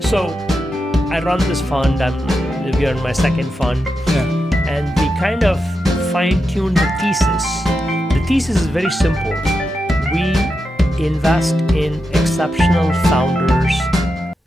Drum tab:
HH |----p-------p---|----p-------p---|----p-------p---|----p-------p---|
SD |ooooo-o-ooooo-o-|ooooo-o-ooooo-o-|ooooo-o-ooooo-o-|ooooo-o-ooooo-o-|
BD |o---o---o---o---|o---o---o---o---|o---o---o---o---|o---o---o---o---|

HH |----p-------p---|----p-------p---|----p-------p---|----p-------p---|
SD |ooooo-o-ooooo-o-|ooooo-o-ooooo-o-|ooooo-o-ooooo-o-|ooooo-o-ooooo-o-|
BD |o---o---o---o---|o---o---o---o---|o---o---o---o---|o---o---o---o---|